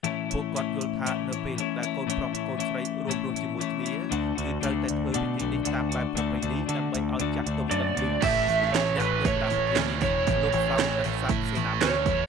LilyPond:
<<
  \new Staff \with { instrumentName = "Lead electric guitar" } { \time 4/4 \key a \major \tempo 4 = 117 r1 | r1 | r1 | r2. d''4 |
e''4 cis''8 b'8 cis''4 r8 cis''8~ | cis''4. r4. cis''4 | }
  \new Staff \with { instrumentName = "Clean electric guitar" } { \time 4/4 \key a \major <a, e a cis' e'>8 <a cis' e'>8 <e a cis' e'>4 <a, e a cis' e'>8 <a cis' e'>8 <e a cis' e'>8 <a cis' e'>8 | <a, e a cis' e'>8 <a cis' e'>8 <e a cis' e'>4 <a, e a cis' e'>8 <a cis' e'>8 <e a cis' e'>8 <a cis' e'>8 | <d a d' fis'>8 <a d' fis'>8 <d a d' fis'>4 <d a d' fis'>8 <a d' fis'>8 <d a d' fis'>8 <a d' fis'>8 | <d a d' fis'>8 <a d' fis'>8 <d a d' fis'>4 <d a d' fis'>8 <a d' fis'>8 <d a d' fis'>8 <a d' fis'>8 |
<a, e a>8 <a, e>8 <a, e>8 <a, e>8 <a, e>8 <a, e>8 <a, e>8 <a, e>8 | <a, e>8 <a, e>8 <a, e>8 <a, e>8 <a, e>8 <a, e>8 <a, e>8 <a, e>8 | }
  \new Staff \with { instrumentName = "Distorted electric guitar" } { \time 4/4 \key a \major r1 | r1 | r1 | r1 |
a,8 a8 e8 a8 e'8 a8 cis'8 e'8 | a,8 a8 e8 a8 e'8 a8 cis'8 e'8 | }
  \new Staff \with { instrumentName = "Picked electric bass" } { \clef bass \time 4/4 \key a \major r1 | r1 | d,8 d,8 d,8 d,8 b,8 b,,8 d,4 | d,8 d,8 d8 d,8 d,8 d,8 fis,8 d,8 |
a,,8 a,,8 a,,8 a,,8 a,8 a,,8 d,8 e,,8 | a,,8 a,,8 a,,8 a,,8 a,8 a,,8 d,8 e,8 | }
  \new DrumStaff \with { instrumentName = "Drums" } \drummode { \time 4/4 hh8 hh8 hh8 hh8 hh8 hh8 hh8 hh8 | hh8 hh8 hh8 hh8 hh8 hh8 hh8 hh8 | hh8 hh8 hh8 hh8 hh8 hh8 hh8 hh8 | hh8 hh8 hh8 hh8 hh8 hh8 hh8 hh8 |
<cymc hho bd>8 hho16 sn16 <hho sn>8 hho8 <hho bd>8 hho8 <hho sn>8 <hho bd>8 | <hho bd>8 hho8 <hho sn>8 hho8 <hho bd>8 hho8 <hho sn>8 <hho bd>8 | }
>>